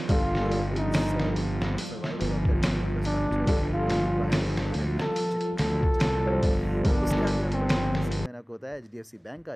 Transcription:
Already playing: F3 F4
0.09 G1 G3 F4 A4, kick, open hi-hat
0.35 snare
0.52 open hi-hat
0.76 D#4, closed hi-hat
0.94 snare, open hi-hat
1.19 snare
1.36 open hi-hat
1.62 snare
1.78 open hi-hat
2.04 snare
2.21 G1, open hi-hat
2.45 kick
2.63 snare, open hi-hat
3.05 D4, open hi-hat
3.31 G1
3.47 G1 G3 F4 A4, kick, open hi-hat
3.74 F4
3.90 snare, open hi-hat
4.32 snare, open hi-hat
4.57 snare
4.74 D2, open hi-hat
5.00 A4, snare
5.16 open hi-hat
5.41 closed hi-hat
5.58 D2 A4, snare, open hi-hat
5.83 kick
6.00 C2, snare, open hi-hat
6.25 G3 F4 C5
6.43 G1 G3 F4 A4, kick, open hi-hat
6.84 G1 F3 G3 D4 F4 A4 A#4, kick, open hi-hat
7.11 snare
7.27 open hi-hat
7.52 C4, closed hi-hat
7.69 snare, open hi-hat
7.95 snare
8.11 open hi-hat

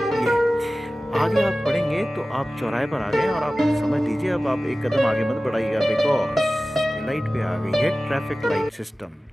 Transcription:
Already playing: D2 A2 D3
0.00 G4
0.11 A4
0.26 A#4
0.52 D2
1.13 A2 A4
1.36 C#5
1.65 D5
1.74 D3
2.38 D3
2.98 D2
3.13 A4
3.59 A2 D4
4.23 D3
4.72 A2
4.92 D5
4.97 C#5
5.33 D3
5.81 D5
5.96 D3 D5
6.37 D#5
6.57 D2
6.76 D#5
7.20 A2
7.73 D5
7.81 D3
8.43 D3 A#4
8.50 A4

